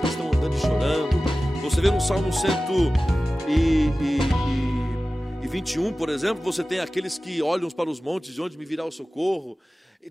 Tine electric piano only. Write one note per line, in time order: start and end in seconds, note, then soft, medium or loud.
0.00 0.37 A#3 medium
0.00 0.31 B3 medium
0.00 0.31 D#4 medium
0.00 0.32 F#4 medium
0.32 1.31 B3 medium
0.32 1.32 D#4 medium
0.32 1.32 F#4 medium
0.32 1.32 G#4 medium
1.85 2.83 B3 medium
1.85 2.83 D#4 medium
1.85 2.84 F#4 medium
1.85 2.84 A#4 medium
3.06 3.15 C4 medium
3.06 4.06 F4 medium
3.06 4.06 G#4 medium
3.06 4.06 A#4 medium
3.13 4.08 C#4 medium
4.26 8.19 B3 medium
4.26 8.20 D#4 medium
4.32 8.22 F#4 medium
4.32 8.24 B4 medium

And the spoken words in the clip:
que estão andando e chorando, você vê no Salmo 121, por exemplo, você tem aqueles que olham para os montes de onde me virá o socorro